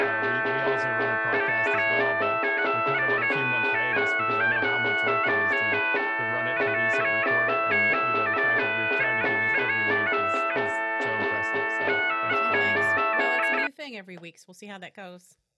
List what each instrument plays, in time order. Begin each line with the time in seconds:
Already playing: bagpipes A2 A3
0.00 bagpipes A3, concert bass drum, snare
0.22 snare
0.33 snare
0.45 snare
0.56 snare
0.66 concert bass drum, snare
0.77 snare
1.00 snare
1.33 bagpipes A4, concert bass drum, snare
1.40 bagpipes G4
1.48 bagpipes A4
1.66 bagpipes B4, snare
1.74 bagpipes C#5 E5
1.99 bagpipes D5, snare
2.20 bagpipes E5, snare
2.43 bagpipes C#5, snare
2.58 bagpipes F#5
2.64 bagpipes E5, concert bass drum, snare
2.86 snare
2.94 bagpipes D5 F#5, snare
3.08 bagpipes D5, snare
3.18 bagpipes E5, snare
3.22 bagpipes C#5
3.30 bagpipes B4, snare
3.63 snare
3.75 bagpipes A4
3.93 bagpipes F#5 G#5, concert bass drum, snare
4.19 bagpipes E5
4.29 snare
4.40 bagpipes G5
4.52 bagpipes A5
4.56 bagpipes G5
4.62 bagpipes F#5, snare
4.84 snare
5.06 bagpipes E5, snare
5.24 bagpipes F#5
5.28 bagpipes D5, concert bass drum, snare
5.50 bagpipes C#5, snare
5.61 snare
5.72 bagpipes B4, snare
5.83 snare
5.94 bagpipes A4, concert bass drum, snare
6.57 bagpipes B4, concert bass drum, snare
6.61 bagpipes A4
6.67 bagpipes B4
6.74 bagpipes A4
6.93 bagpipes B4, snare
7.00 bagpipes E5
7.05 bagpipes C#5
7.23 bagpipes D5 E5, snare
7.48 bagpipes E5, snare
7.70 bagpipes C#5, snare
7.93 bagpipes E5, concert bass drum, snare
8.14 snare
8.26 bagpipes D5, snare
8.34 bagpipes E5, snare
8.38 bagpipes D5
8.47 snare
8.58 bagpipes B4, snare
8.91 snare
9.00 bagpipes A4 C#5
9.21 bagpipes B4, concert bass drum, snare
9.25 bagpipes A4
9.46 snare
9.54 bagpipes C#5, snare
9.58 bagpipes B4
9.69 bagpipes C#5
9.79 snare
9.90 bagpipes D5, snare
10.06 bagpipes F#5
10.12 bagpipes E5, snare
10.34 snare
10.50 bagpipes B4
10.56 bagpipes A4, concert bass drum, snare
11.00 snare
11.11 snare
11.22 concert bass drum, snare
11.33 snare
11.54 snare
11.87 bagpipes F#5, concert bass drum, snare
12.10 bagpipes E5
12.30 bagpipes E5 F#5, snare
12.54 bagpipes C#5, concert bass drum, snare
12.75 bagpipes D5, snare
12.97 bagpipes E5, snare
13.13 bagpipes D5
13.19 bagpipes C#5, concert bass drum, snare
13.39 bagpipes C#5 E5
13.52 bagpipes E5, snare
13.57 bagpipes C#5
13.63 bagpipes B4